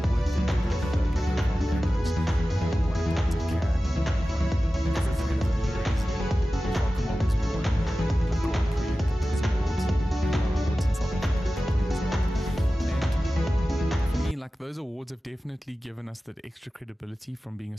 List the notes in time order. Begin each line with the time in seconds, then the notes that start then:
Already playing: B3
0.04 D3 F#3 F#4 B4 D5, kick, closed hi-hat
0.15 D2, closed hi-hat
0.26 D2 D4, open hi-hat
0.37 D2 F#3, closed hi-hat
0.49 F#4 A4 C#5, kick, clap, closed hi-hat
0.60 D2 F#3, closed hi-hat
0.71 E2 B4, clap, open hi-hat
0.82 D2 F#3 D4 B4, closed hi-hat
0.93 D4, kick, closed hi-hat
1.05 D2 F#3, closed hi-hat
1.16 D2 F#4 A4, open hi-hat
1.27 D2 F#3
1.38 B4, kick, clap, closed hi-hat
1.49 D2 F#3, closed hi-hat
1.61 D2 D4, open hi-hat
1.72 D2 F#3, closed hi-hat
1.83 E3 G#4 B4, kick, closed hi-hat
1.94 E2, closed hi-hat
2.05 E2 B3, open hi-hat
2.17 E2 E3, closed hi-hat
2.28 E4 G#4 B4, kick, clap, closed hi-hat
2.39 E2 E3, closed hi-hat
2.50 F#2 G#4, open hi-hat
2.61 E2 E3 E4 G#4, closed hi-hat
2.73 B3, kick, closed hi-hat
2.84 E2 E3, closed hi-hat
2.95 E2 E4 G#4, open hi-hat
3.06 E2 E3, closed hi-hat
3.17 G#4, kick, clap, closed hi-hat
3.28 E2 E3, closed hi-hat
3.40 E2 B3, open hi-hat
3.51 E2 E3, closed hi-hat
3.62 C#3 E3 E4 C#5 E5, kick, closed hi-hat
3.73 C#2, closed hi-hat
3.84 C#2 B3, open hi-hat
3.96 C#2 E3, closed hi-hat
4.07 C#4 C#5 E5, kick, clap, closed hi-hat
4.18 C#2 E3, closed hi-hat
4.29 D2 E4, open hi-hat
4.40 C#2 E3 E4 C#5
4.52 B3, kick, closed hi-hat
4.63 C#2 E3, closed hi-hat
4.74 C#2 C#4 E4 C#5, open hi-hat
4.85 C#2 E3, closed hi-hat
4.96 E4, kick, clap, closed hi-hat
5.08 C#2 E3, closed hi-hat
5.19 C#2 B3, open hi-hat
5.30 C#2 E3, closed hi-hat
5.41 F#3 A3 F#4 A4 C#5, kick, closed hi-hat
5.52 F#1, closed hi-hat
5.64 F#1 A3, open hi-hat
5.75 F#1 F#3, closed hi-hat
5.86 C#4 A4 C#5, kick, clap, closed hi-hat
5.97 F#1 F#3, closed hi-hat
6.08 G#1 F#4, open hi-hat
6.19 F#1 F#3 G#4 B4, closed hi-hat
6.31 A3, kick, closed hi-hat
6.42 F#1 F#3, closed hi-hat
6.53 F#1 C#4 F#4 A4, open hi-hat
6.64 F#1 F#3, closed hi-hat
6.76 F#4, kick, clap, closed hi-hat
6.87 F#1 F#3, closed hi-hat
6.98 F#1 A3, open hi-hat
7.09 F#1 F#3, closed hi-hat
7.20 E3 E4 A4 C#5, kick, closed hi-hat
7.31 A1, closed hi-hat
7.43 A1 C#4, open hi-hat
7.54 A1 E3, closed hi-hat
7.65 E4 A4 C#5, kick, clap, closed hi-hat
7.76 A1 E3, closed hi-hat
7.87 B1 A4, clap, open hi-hat
7.99 A1 E3 G#4 B4, closed hi-hat
8.10 C#4, kick, closed hi-hat
8.21 A2 E3, closed hi-hat
8.32 A1 E4 G#4 A4, kick, open hi-hat
8.43 A1 E4, closed hi-hat
8.55 E3, kick, clap, closed hi-hat
8.66 A2 E3, closed hi-hat
8.77 A1 C#4, open hi-hat
8.88 B1 C#4, closed hi-hat
8.99 D3 F#3 A3 F#4 A4, kick, closed hi-hat
9.10 D2, closed hi-hat
9.22 D2 D4, open hi-hat
9.33 D2 F#3, closed hi-hat
9.44 F#4 A4, kick, clap, closed hi-hat
9.55 D2 F#3, closed hi-hat
9.66 E2 A4, open hi-hat
9.78 D2 F#3 F#4 A4, closed hi-hat
9.89 D4, kick, closed hi-hat
10.00 D2 F#3, closed hi-hat
10.11 D2 D4 F#4, open hi-hat
10.22 D2 F#3, closed hi-hat
10.34 A4, kick, clap, closed hi-hat
10.45 D2 F#3, closed hi-hat
10.56 D2 D4, open hi-hat
10.67 D2 F#3
10.78 C#3 F#3 A4 C#5, kick, closed hi-hat
10.90 F#1, closed hi-hat
11.01 F#1 A3, open hi-hat
11.12 F#1 F#3, closed hi-hat
11.23 C#4 A4 C#5, kick, clap, closed hi-hat
11.34 F#1 F#3, closed hi-hat
11.45 G#1 F#4, open hi-hat
11.57 F#1 F#3 G#4 B4, closed hi-hat
11.68 A3, kick, closed hi-hat
11.79 F#1 F#3, closed hi-hat
11.90 F#1 C#4 F#4 A4, open hi-hat
12.02 F#1 F#3, closed hi-hat
12.13 F#4, kick, clap, closed hi-hat
12.24 F#1 F#3, closed hi-hat
12.35 F#1 A3, open hi-hat
12.46 F#1 F#3
12.58 E3 G#3 B3 E4 C#5, kick, closed hi-hat
12.69 C#2, closed hi-hat
12.80 C#2 B3, open hi-hat
12.91 C#2 E3, closed hi-hat
13.02 C#4 E4 C#5, kick, clap, closed hi-hat
13.14 C#2 E3, closed hi-hat
13.25 D2 E4, open hi-hat
13.36 C#2 E3 G#4 B4, closed hi-hat
13.47 B3, kick, closed hi-hat
13.58 C#2 E3, closed hi-hat
13.69 C#2 C#4 E4 G#4, open hi-hat
13.81 C#2 E3, closed hi-hat
13.92 E4, kick, clap, closed hi-hat
14.03 C#2 E3, closed hi-hat
14.14 C#2 B3, open hi-hat
14.25 C#2 E3